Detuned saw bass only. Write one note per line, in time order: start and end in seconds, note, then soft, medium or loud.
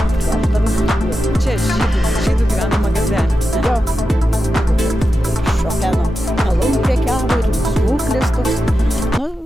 0.09 0.19 E1 medium
0.21 0.30 E1 loud
0.32 0.42 E1 medium
0.55 0.65 A1 medium
0.66 0.76 A1 loud
0.78 0.87 A1 loud
1.01 1.10 A1 medium
1.12 1.22 A1 loud
1.24 1.33 A1 medium
1.47 1.56 A1 medium
1.58 1.68 A1 loud
1.69 1.79 A1 medium
1.92 2.02 A1 medium
2.04 2.13 A1 loud
2.15 2.25 A1 medium
2.38 2.48 A1 medium
2.50 2.59 A1 loud
2.61 2.71 A1 medium
2.84 2.94 A1 medium
2.95 3.05 G1 loud
3.07 3.17 A1 medium
3.30 3.39 A1 medium
3.41 3.51 A1 loud
3.53 3.62 A1 medium
3.75 3.85 E1 medium
3.87 3.97 E1 loud
3.98 4.08 E1 medium
4.21 4.31 A1 medium
4.33 4.42 A1 loud
4.44 4.54 A1 medium
4.67 4.77 A1 medium
4.79 4.88 A1 loud
4.90 5.00 A1 medium
5.13 5.23 A1 medium
5.24 5.34 A1 loud
5.36 5.45 A1 medium
5.59 5.68 A1 medium
5.70 5.80 A1 loud
5.82 5.91 A1 medium
6.04 6.14 A1 medium
6.16 6.26 A1 loud
6.27 6.37 A1 medium
6.50 6.60 A1 medium
6.62 6.71 G1 loud
6.73 6.83 A1 medium
6.96 7.06 A1 medium
7.07 7.17 A1 loud
7.19 7.29 A1 medium
7.42 7.52 E1 medium
7.53 7.63 E1 loud
7.65 7.74 E1 medium
7.88 7.97 A1 medium
7.99 8.09 A1 loud
8.11 8.20 A1 medium
8.33 8.43 A1 medium
8.45 8.55 A1 loud
8.56 8.66 A1 medium
8.79 8.89 A#1 medium
8.91 9.00 A1 loud
9.02 9.12 G1 medium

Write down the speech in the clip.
veždavo. Ir, ir... Čia žydų, žydų gyvenama gatvelė. Ne? Jo, ir, ir buvo tai, tai ir Šopeno alum prekiavo, ir smuklis tos. Nu,